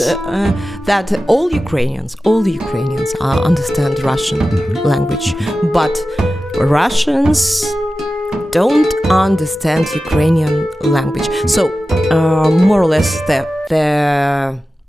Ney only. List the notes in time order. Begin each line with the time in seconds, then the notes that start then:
Already playing: F4
0.09 E4
0.39 E4
0.46 D4
2.25 E4
2.60 G#4
2.96 A4
3.32 B4
3.68 A4
4.67 G#4
4.75 F4
5.10 E4
5.46 G#4
5.84 A4
6.12 C5
6.18 B4
6.54 A4
7.26 A4
7.55 A4
7.59 G#4
7.95 G#4
8.82 A4
9.03 B4
9.74 C5
9.89 C5
10.11 B4
10.47 A4
10.83 E4
11.19 G#4
11.55 A4
11.89 B4
12.03 B4
12.44 A4
12.58 A4
12.97 D5
13.11 D5